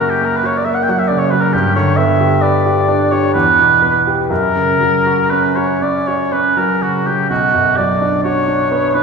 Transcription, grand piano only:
0.00 1.49 F#2 soft
0.00 1.10 C#3 soft
0.00 0.89 F#3 soft
0.00 0.12 A#3 soft
0.00 0.43 F#4 soft
0.21 0.57 A#3 soft
0.43 0.79 F#4 soft
0.66 1.01 A#3 soft
0.89 1.23 F#3 soft
1.10 1.45 C#3 soft
1.33 1.54 F#3 soft
1.54 3.31 G2 soft
1.76 2.11 D3 soft
1.98 2.34 B3 soft
2.20 2.56 G4 soft
2.43 2.79 B4 soft
2.66 3.02 G4 soft
2.88 3.25 D4 soft
3.12 3.35 G4 soft
3.35 4.28 E2 soft
3.59 3.97 B2 soft
3.82 4.21 B3 soft
4.07 4.31 G4 soft
4.30 7.26 F#2 soft
4.55 4.95 C#3 soft
4.81 5.21 F#3 soft
5.06 5.46 F#4 soft
5.32 5.72 C#4 soft
5.57 5.97 F#4 soft
5.82 6.22 C#4 soft
6.08 6.47 F#4 soft
6.32 6.72 C#4 soft
6.57 6.96 F#3 soft
6.82 7.21 C#3 soft
7.07 7.31 F#3 soft
7.30 9.03 B1 soft
7.54 7.92 F#2 soft
7.79 8.16 F#3 soft
8.01 8.39 D4 soft
8.25 8.62 F#4 soft
8.48 8.85 D4 soft
8.72 9.03 B3 soft
8.95 9.03 D4 soft

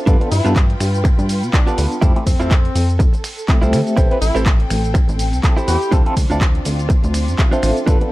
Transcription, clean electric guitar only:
0.06 0.20 D4 loud
0.06 0.21 F4 loud
0.06 0.21 G4 loud
0.06 0.21 B4 loud
0.31 muted clean electric guitar stroke soft
0.45 0.55 D4 medium
0.45 0.56 F4 medium
0.45 0.56 G4 medium
0.45 0.56 B4 loud
0.69 muted clean electric guitar stroke soft
1.04 muted clean electric guitar stroke loud
1.18 muted clean electric guitar stroke soft
1.67 1.84 D4 loud
1.67 1.85 F4 medium
1.67 1.85 G4 medium
1.67 1.85 B4 loud
2.01 2.16 E4 loud
2.01 2.16 F4 loud
2.01 2.16 A4 loud
2.01 2.17 C5 loud
2.26 muted clean electric guitar stroke soft
2.40 2.51 E4 loud
2.40 2.51 F4 medium
2.40 2.51 A4 medium
2.40 2.51 C5 loud
2.64 muted clean electric guitar stroke soft
2.99 muted clean electric guitar stroke loud
3.13 muted clean electric guitar stroke soft
3.62 3.79 E4 loud
3.62 3.80 F4 medium
3.62 3.80 A4 medium
3.62 3.80 C5 loud
3.97 4.11 E4 loud
3.97 4.11 G4 loud
3.97 4.11 A4 loud
3.97 4.12 C5 loud
4.21 muted clean electric guitar stroke soft
4.35 4.46 E4 medium
4.35 4.46 G4 medium
4.35 4.46 A4 medium
4.35 4.47 C5 loud
4.59 muted clean electric guitar stroke soft
4.94 muted clean electric guitar stroke loud
5.08 muted clean electric guitar stroke soft
5.57 5.74 E4 loud
5.57 5.75 G4 medium
5.57 5.75 A4 medium
5.57 5.75 C5 loud
5.91 6.06 D4 loud
5.91 6.06 F4 loud
5.91 6.06 A4 loud
5.91 6.07 C5 loud
6.16 muted clean electric guitar stroke soft
6.30 6.41 D4 medium
6.30 6.41 F4 medium
6.30 6.41 A4 medium
6.30 6.42 D5 loud
6.54 muted clean electric guitar stroke soft
6.89 muted clean electric guitar stroke loud
7.03 muted clean electric guitar stroke soft
7.51 7.69 D4 loud
7.51 7.70 F4 medium
7.51 7.70 A4 medium
7.51 7.70 C5 loud
7.86 8.01 D4 loud
7.86 8.01 F4 loud
7.86 8.01 G4 loud
7.86 8.02 B4 loud

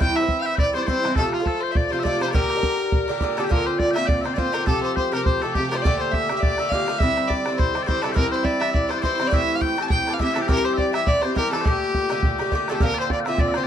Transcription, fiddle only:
0.00 0.17 G5 loud
0.16 0.40 E5 loud
0.40 0.47 F5 medium
0.45 0.57 E5 loud
0.58 0.73 D5 loud
0.75 0.87 C5 medium
0.88 1.15 C5 loud
1.16 1.32 A4 loud
1.33 1.47 F4 medium
1.45 1.62 A4 loud
1.60 1.73 C5 medium
1.71 1.86 D5 medium
1.71 1.76 E5 medium
1.86 2.05 C5 medium
1.86 1.92 D5 medium
2.03 2.20 D5 loud
2.22 2.32 C5 loud
2.32 3.17 A#4 loud
3.37 3.45 A4 medium
3.44 3.49 G4 medium
3.50 3.68 A#4 loud
3.66 3.78 C5 medium
3.79 3.93 D5 medium
3.94 4.08 E5 loud
4.07 4.26 D5 medium
4.24 4.33 C5 medium
4.34 4.39 D5 medium
4.38 4.55 C5 medium
4.53 4.66 A#4 medium
4.67 4.82 A4 loud
4.83 4.95 C5 medium
4.96 5.12 C5 medium
5.13 5.24 A#4 loud
5.24 5.43 C5 medium
5.42 5.54 A4 medium
5.54 5.69 G4 loud
5.70 5.77 A#4 medium
5.75 5.83 C5 medium
5.82 5.98 D5 loud
5.99 6.13 C5 medium
6.11 6.35 E5 medium
6.36 6.42 E5 medium
6.40 6.71 D5 loud
6.69 7.00 F5 loud
6.99 7.29 E5 loud
7.28 7.56 D5 medium
7.56 7.85 C5 medium
7.86 8.03 C5 loud
8.02 8.10 A4 medium
8.09 8.15 G4 medium
8.15 8.31 A#4 loud
8.31 8.41 C5 medium
8.43 8.61 D5 medium
8.43 8.46 E5 medium
8.60 8.74 E5 loud
8.73 8.86 D5 medium
8.86 9.02 C5 loud
8.86 8.91 D5 medium
9.03 9.29 C5 loud
9.27 9.35 D5 medium
9.34 9.57 E5 loud
9.55 9.63 F5 loud
9.61 9.84 G5 loud
9.82 9.89 A5 medium
9.90 10.15 G5 loud
10.13 10.20 F5 medium
10.21 10.38 E5 loud
10.36 10.42 A4 medium
10.42 10.48 G4 medium
10.49 10.66 A#4 loud
10.65 10.76 C5 loud
10.76 10.79 C5 medium
10.76 10.92 D5 medium
10.93 11.04 E5 loud
11.04 11.23 D5 loud
11.04 11.08 E5 medium
11.22 11.35 C5 medium
11.36 11.51 A#4 loud
11.52 11.66 A4 medium
11.65 12.52 G4 loud
12.71 12.80 A4 medium
12.78 12.85 G4 medium
12.83 12.98 A#4 loud
12.99 13.10 C5 medium
13.12 13.19 D5 medium
13.29 13.42 E5 medium
13.41 13.58 D5 medium
13.57 13.66 C5 loud

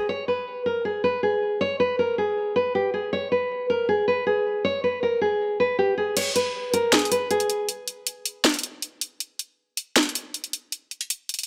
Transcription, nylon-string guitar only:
0.09 0.25 C#5 loud
0.28 0.64 B4 medium
0.66 0.82 A#4 medium
0.85 1.01 G#4 medium
1.04 1.20 B4 medium
1.23 1.59 G#4 medium
1.61 1.77 C#5 loud
1.80 1.96 B4 medium
1.99 2.15 A#4 medium
2.18 2.54 G#4 medium
2.56 2.72 B4 medium
2.75 2.91 G4 medium
2.94 3.10 G#4 medium
3.13 3.29 C#5 medium
3.32 3.67 B4 medium
3.70 3.86 A#4 medium
3.89 4.05 G#4 medium
4.08 4.24 B4 medium
4.27 4.62 G#4 medium
4.65 4.81 C#5 medium
4.84 5.00 B4 medium
5.03 5.19 A#4 medium
5.21 5.57 G#4 medium
5.60 5.76 B4 medium
5.79 5.95 G4 medium
5.98 6.14 G#4 medium
6.17 6.33 C#5 loud
6.36 6.71 B4 medium
6.74 6.90 A#4 medium
6.92 7.09 G#4 medium
7.11 7.28 B4 medium
7.31 7.66 G#4 medium

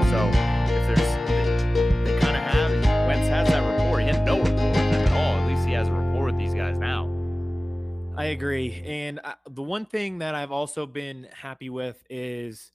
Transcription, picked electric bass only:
0.03 0.29 A1 medium
0.34 1.14 A#1 medium
1.28 2.35 A#1 medium
2.53 2.80 A#1 medium
2.85 3.66 G#1 medium
3.78 4.32 G#1 medium
4.42 4.71 G#1 medium
4.73 5.02 G1 medium
5.06 8.86 F1 medium

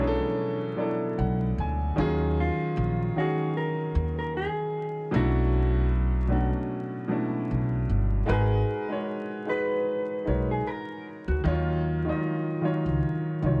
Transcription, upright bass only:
0.00 0.18 B1 loud
1.19 1.51 B1 medium
1.58 1.91 D2 medium
1.98 2.49 D#2 loud
2.77 3.09 A#1 loud
3.95 4.46 D#2 medium
5.14 6.50 B1 loud
7.51 7.83 B1 medium
7.89 8.22 G1 medium
8.29 8.62 G#1 loud
10.27 10.60 B1 medium
11.28 11.42 D2 medium
11.45 12.11 D#2 loud
12.86 13.00 C#2 medium
13.42 13.60 C2 medium

